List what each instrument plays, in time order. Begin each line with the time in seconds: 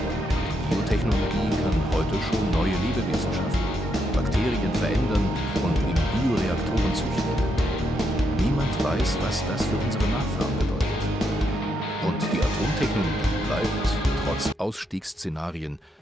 Already playing: fingered electric bass D#1, overdriven electric guitar D#2 A#2 D#3 G3 A#3 D#4, tonewheel organ D#4 C5
0.10 distorted electric guitar D#2 A#2, tonewheel organ G4 D#5, closed hi-hat
0.28 fingered electric bass D#1, distorted electric guitar D#2 A#2 D#3, tonewheel organ D5 D#5, kick, closed hi-hat
0.50 fingered electric bass D#1, distorted electric guitar D#2 A#2, closed hi-hat
0.61 snare
0.71 fingered electric bass A#1, distorted electric guitar D#2 A#2, tonewheel organ A#4, snare, closed hi-hat, tambourine
0.86 tonewheel organ G4
0.91 fingered electric bass D#1, distorted electric guitar D#2 A#2, kick, closed hi-hat
0.99 tonewheel organ F4
1.11 fingered electric bass D#1, distorted electric guitar D#2 A#2 D#3, tonewheel organ D#3 G3 A#3 A#4, overdriven electric guitar G3 A#3 D#4, kick, closed hi-hat
1.23 tonewheel organ G4
1.32 fingered electric bass D#1, distorted electric guitar D#2 A#2, closed hi-hat
1.36 tonewheel organ F4
1.51 fingered electric bass D#1, distorted electric guitar D#2 A#2, tonewheel organ D#4, snare, closed hi-hat, tambourine
1.72 fingered electric bass D#2, distorted electric guitar D#2 A#2, kick, closed hi-hat
1.92 fingered electric bass D#1, distorted electric guitar D#2 A#2, kick, closed hi-hat
2.13 fingered electric bass G1, distorted electric guitar D#2 A#2 D#3, closed hi-hat
2.33 fingered electric bass F1, distorted electric guitar D#2 A#2, snare, closed hi-hat, tambourine
2.53 fingered electric bass F#1, distorted electric guitar F#2 C#3 F#3, overdriven electric guitar A#3 C#4 F#4, kick, closed hi-hat
2.73 fingered electric bass F#1, distorted electric guitar F#2 C#3 F#3, closed hi-hat
2.94 distorted electric guitar F#2 C#3, closed hi-hat
3.02 tonewheel organ A#4
3.12 fingered electric bass F#1, distorted electric guitar F#2 C#3, tonewheel organ C#3 F#3 A#3 F4, snare, closed hi-hat, tambourine
3.26 tonewheel organ D#4
3.34 distorted electric guitar F#2 C#3, closed hi-hat
3.39 tonewheel organ A#4
3.52 fingered electric bass F#1, distorted electric guitar F#2 C#3 F#3, tonewheel organ F4, kick, closed hi-hat
3.66 tonewheel organ D#4
3.74 fingered electric bass F#1, distorted electric guitar F#2 C#3, closed hi-hat
3.81 tonewheel organ A#4
3.94 fingered electric bass C#2, distorted electric guitar F#2 C#3, tonewheel organ F4, snare, closed hi-hat, tambourine
4.08 tonewheel organ D#4
4.13 fingered electric bass F#1, distorted electric guitar F#2 C#3, tonewheel organ C#3 F#3 A#3, kick, closed hi-hat
4.23 tonewheel organ A#4
4.34 fingered electric bass G#1, distorted electric guitar G#2 D#3 G#3, overdriven electric guitar A#3 D#4, tonewheel organ F4, kick, closed hi-hat
4.49 tonewheel organ D#4
4.54 fingered electric bass G#1, distorted electric guitar G#2 D#3, closed hi-hat
4.61 tonewheel organ C4 D#4
4.74 fingered electric bass G#1, distorted electric guitar G#2 D#3, snare, closed hi-hat, tambourine
4.94 fingered electric bass G#2, distorted electric guitar G#2 D#3, tonewheel organ C3 G#3 A#3, kick, closed hi-hat
5.15 fingered electric bass G#1, distorted electric guitar G#2 D#3, kick, closed hi-hat
5.35 fingered electric bass C2, distorted electric guitar G#2 D#3 G#3, closed hi-hat
5.46 snare
5.56 fingered electric bass C#2, distorted electric guitar G#2 D#3, snare, closed hi-hat, tambourine
5.73 distorted electric guitar G#2 D#3, tonewheel organ F#5, kick, closed hi-hat
5.78 tonewheel organ G5
5.95 fingered electric bass D#1, distorted electric guitar D#2 A#2 D#3, overdriven electric guitar G3 A#3 D#4, kick, closed hi-hat
6.16 distorted electric guitar D#2 A#2, tonewheel organ F5, closed hi-hat
6.37 fingered electric bass D#1, distorted electric guitar D#2 A#2, tonewheel organ D#5, snare, closed hi-hat, tambourine
6.57 distorted electric guitar D#2 A#2, tonewheel organ D#3 G3 A#3 C5, closed hi-hat
6.77 fingered electric bass D#1, distorted electric guitar D#2 A#2 D#3, tonewheel organ D#5, kick, closed hi-hat
6.98 fingered electric bass D#1, distorted electric guitar D#2 A#2, tonewheel organ C5, closed hi-hat
7.17 fingered electric bass A#1, distorted electric guitar D#2 A#2, tonewheel organ A#4, snare, closed hi-hat, tambourine
7.38 fingered electric bass D#1, distorted electric guitar D#2 A#2, tonewheel organ G4, kick, closed hi-hat
7.57 fingered electric bass D#1, distorted electric guitar D#2 A#2 D#3, tonewheel organ D#3 G3 A#3 A#4, overdriven electric guitar G3 A#3 D#4, kick, closed hi-hat
7.78 fingered electric bass D#1, distorted electric guitar D#2 A#2, tonewheel organ G4, closed hi-hat
7.99 fingered electric bass D#1, distorted electric guitar D#2 A#2, snare, closed hi-hat, tambourine
8.04 tonewheel organ D#4
8.19 fingered electric bass D#2, distorted electric guitar D#2 A#2, kick, closed hi-hat
8.39 fingered electric bass D#1, distorted electric guitar D#2 A#2, kick, closed hi-hat
8.59 fingered electric bass G1, distorted electric guitar D#2 A#2 D#3, closed hi-hat
8.70 snare
8.79 fingered electric bass C#2, distorted electric guitar D#2 A#2, snare, closed hi-hat, tambourine
8.96 fingered electric bass F#1, tonewheel organ C#3 F#3 A4, overdriven electric guitar A#3 C#4 F#4, kick, closed hi-hat
9.01 distorted electric guitar F#2 C#3 F#3, tonewheel organ A#3 A#4
9.20 fingered electric bass F#1, distorted electric guitar F#2 C#3 F#3, tonewheel organ D#5, closed hi-hat
9.40 distorted electric guitar F#2 C#3, closed hi-hat
9.60 fingered electric bass F#1, distorted electric guitar F#2 C#3, tonewheel organ F5, snare, closed hi-hat, tambourine
9.80 distorted electric guitar F#2 C#3, tonewheel organ D#5 F#5, closed hi-hat
10.00 fingered electric bass F#1, distorted electric guitar F#2 C#3 F#3, kick, closed hi-hat
10.20 fingered electric bass F#1, distorted electric guitar F#2 C#3, closed hi-hat
10.31 snare
10.40 fingered electric bass C#2, distorted electric guitar F#2 C#3, snare, closed hi-hat, tambourine
10.61 fingered electric bass F#1, distorted electric guitar F#2 C#3, kick, closed hi-hat
10.81 fingered electric bass G#1, distorted electric guitar G#2 D#3 G#3, tonewheel organ C3 G#3 A#3, overdriven electric guitar A#3 D#4, kick, closed hi-hat
11.00 fingered electric bass G#1, distorted electric guitar G#2 D#3, closed hi-hat
11.21 fingered electric bass G#1, distorted electric guitar G#2 D#3, snare, closed hi-hat, tambourine
11.26 tonewheel organ F#5
11.41 distorted electric guitar G#2 D#3, fingered electric bass G#2, kick, closed hi-hat
11.46 tonewheel organ D#5
11.62 distorted electric guitar G#2 D#3, tonewheel organ A#4
11.82 distorted electric guitar G#2 D#3 G#3, tonewheel organ A4
12.02 distorted electric guitar G#2 D#3, tonewheel organ G#4, high tom
12.22 distorted electric guitar G#2 D#3, tonewheel organ C5 D#5, snare
12.33 snare
12.42 fingered electric bass G#1, distorted electric guitar G#2 D#3 G#3, tonewheel organ G#3 C4 D#4 C5, kick, crash
12.63 fingered electric bass G#1, distorted electric guitar G#2 D#3 G#3, tonewheel organ C5, closed hi-hat
12.82 fingered electric bass G#1, distorted electric guitar G#2 D#3 G#3, tonewheel organ A#4, snare, closed hi-hat, tambourine
13.02 fingered electric bass G#1, distorted electric guitar G#2 D#3 G#3, tonewheel organ C5, closed hi-hat
13.23 fingered electric bass G#1, distorted electric guitar G#2 D#3 G#3, tonewheel organ C5, kick, closed hi-hat
13.43 fingered electric bass G#1, distorted electric guitar G#2 D#3 G#3, closed hi-hat
13.55 snare
13.64 fingered electric bass G#1, distorted electric guitar G#2 D#3 G#3, tonewheel organ G#4, snare, closed hi-hat, tambourine
13.84 fingered electric bass G#1, distorted electric guitar G#2 D#3 G#3, kick, closed hi-hat
14.05 fingered electric bass C#2, distorted electric guitar C#3 G#3 C#4, tonewheel organ G#3 C#4 F4 G#4 C#5, kick, closed hi-hat
14.24 fingered electric bass C#2, distorted electric guitar C#3 G#3 C#4, snare, closed hi-hat
14.45 fingered electric bass C#2, distorted electric guitar C#3 G#3 C#4, snare, closed hi-hat, tambourine